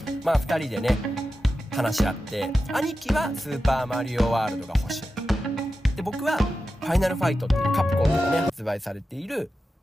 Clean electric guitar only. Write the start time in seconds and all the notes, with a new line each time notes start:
0.07 C#4
0.49 D#4
0.62 muted clean electric guitar stroke
0.77 A#3
0.90 muted clean electric guitar stroke
1.04 C#4
1.17 C#4
1.59 muted clean electric guitar stroke
1.72 C#4
1.87 D#4
1.99 C#4
2.27 muted clean electric guitar stroke
2.42 C#4
2.55 muted clean electric guitar stroke
2.69 D#4
2.82 D#4
3.24 C#4
3.37 muted clean electric guitar stroke
3.52 A#3
3.65 A#3
3.79 muted clean electric guitar stroke
3.92 C#4
4.47 C#4
4.90 D#4
5.02 muted clean electric guitar stroke
5.17 A#3
5.30 muted clean electric guitar stroke
5.45 C#4
5.57 C#4
6.00 muted clean electric guitar stroke
6.13 C#4
6.27 D#4
6.40 F4
6.68 muted clean electric guitar stroke
6.82 D#4
6.95 muted clean electric guitar stroke
7.10 C#4
7.23 D#4
7.65 C#4
7.78 muted clean electric guitar stroke
7.92 A#3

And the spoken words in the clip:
まあ二人でね、話し合って、兄貴はスーパーマリオワールドが欲しいと。で、僕はファイナルファイトっていうカプコンからね、発売されている